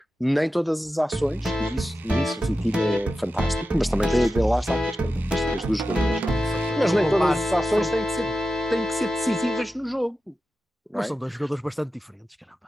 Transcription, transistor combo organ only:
1.45 1.68 E4 medium
1.45 1.68 A4 medium
1.45 1.68 C5 medium
2.10 2.32 E4 medium
2.10 2.32 A4 medium
2.10 2.33 D5 medium
2.74 2.97 E4 medium
2.74 2.97 A4 medium
2.74 2.97 B4 medium
3.38 3.61 E4 medium
3.38 3.61 A4 medium
3.38 3.61 C5 medium
4.03 4.25 E4 medium
4.03 4.25 G#4 medium
4.03 4.26 B4 medium
4.67 4.90 E4 medium
4.67 4.90 G#4 medium
4.67 4.90 B4 medium
5.31 5.54 E4 medium
5.31 5.54 G#4 medium
5.31 5.54 B4 loud
5.95 6.18 E4 medium
5.95 6.18 G#4 medium
5.95 6.18 B4 medium
6.28 9.61 E4 medium
6.28 9.61 A4 medium
6.28 9.61 C5 medium

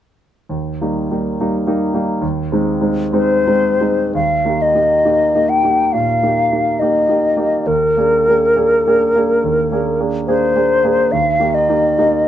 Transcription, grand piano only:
0.49 0.79 D#2 soft
0.81 1.08 G3 soft
0.81 1.08 A#3 soft
0.81 1.08 D#4 soft
1.10 1.36 G3 soft
1.10 1.36 A#3 soft
1.10 1.37 D#4 soft
1.40 1.65 G3 soft
1.40 1.65 A#3 soft
1.40 1.65 D#4 soft
1.66 1.91 G3 soft
1.66 1.91 A#3 soft
1.66 1.92 D#4 soft
1.93 2.19 G3 soft
1.93 2.19 A#3 soft
1.93 2.19 D#4 soft
2.22 2.50 D#2 soft
2.52 2.79 G#3 soft
2.52 2.79 C4 soft
2.52 2.80 D#4 soft
2.81 3.10 G#3 soft
2.81 3.10 C4 soft
2.81 3.11 D#4 soft
3.13 3.43 G#3 soft
3.13 3.44 C4 soft
3.13 3.44 D#4 soft
3.47 3.79 G#3 soft
3.47 3.79 C4 soft
3.47 3.79 D#4 soft
3.80 4.11 G#3 soft
3.80 4.11 C4 soft
3.80 4.11 D#4 soft
4.14 4.45 D#2 soft
4.45 4.73 A#3 soft
4.45 4.73 D#4 soft
4.45 4.73 G4 soft
4.75 5.02 A#3 soft
4.75 5.02 D#4 soft
4.75 5.02 G4 soft
5.05 5.32 A#3 soft
5.05 5.32 D#4 soft
5.05 5.32 G4 soft
5.35 5.61 A#3 soft
5.35 5.61 D#4 soft
5.35 5.62 G4 soft
5.63 5.90 A#3 soft
5.63 5.91 D#4 soft
5.63 5.91 G4 soft
5.94 6.22 A#2 soft
6.23 6.49 A#3 soft
6.23 6.49 D#4 soft
6.23 6.49 G4 soft
6.52 6.77 A#3 soft
6.52 6.78 D#4 soft
6.52 6.78 G4 soft
6.81 7.06 A#3 soft
6.81 7.06 D#4 soft
6.81 7.07 G4 soft
7.09 7.35 A#3 soft
7.09 7.35 D#4 soft
7.09 7.35 G4 soft
7.37 7.63 A#3 soft
7.37 7.64 D#4 soft
7.37 7.64 G4 soft
7.67 7.96 D#2 soft
7.97 8.23 A#3 soft
7.97 8.24 D4 soft
7.97 8.24 G#4 soft
8.28 8.54 A#3 soft
8.28 8.54 D4 soft
8.28 8.54 G#4 soft
8.56 8.82 A#3 soft
8.56 8.83 D4 soft
8.56 8.82 G#4 soft
8.87 9.12 A#3 soft
8.87 9.13 D4 soft
8.87 9.13 G#4 soft
9.15 9.41 A#3 soft
9.15 9.41 D4 soft
9.15 9.41 G#4 soft
9.44 9.71 D#2 soft
9.72 9.97 A#3 soft
9.72 9.97 D4 soft
9.72 9.97 G#4 soft
10.00 10.25 A#3 soft
10.00 10.25 D4 soft
10.00 10.25 G#4 soft
10.28 10.53 A#3 soft
10.28 10.53 D4 soft
10.28 10.53 G#4 soft
10.55 10.81 A#3 soft
10.55 10.80 D4 soft
10.55 10.81 G#4 soft
10.84 11.09 A#3 soft
10.84 11.09 D4 soft
10.84 11.09 G#4 soft
11.13 11.40 D#2 soft
11.39 11.66 A#3 soft
11.39 11.66 D#4 soft
11.39 11.66 G4 soft
11.69 11.95 A#3 soft
11.69 11.95 D#4 soft
11.69 11.96 G4 soft
11.98 12.24 A#3 soft
11.98 12.24 D#4 soft
11.98 12.24 G4 soft

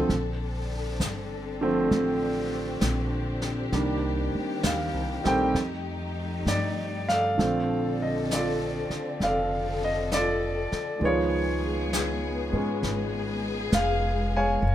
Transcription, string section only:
0.00 1.88 A4 medium
0.11 3.70 D3 medium
0.11 5.52 C4 medium
0.11 5.52 D4 medium
1.91 7.35 G4 medium
3.70 5.52 D#3 medium
5.55 7.38 F3 medium
5.55 7.37 A3 medium
5.55 7.38 D#4 medium
7.38 10.98 D3 medium
7.38 10.99 C4 medium
7.38 9.18 A4 medium
9.19 10.99 A4 medium
11.01 14.74 G#3 medium
11.01 14.59 B3 medium
11.01 12.81 G#4 medium
12.83 14.61 G#4 medium
14.62 14.74 A#3 medium
14.62 14.74 A#4 medium

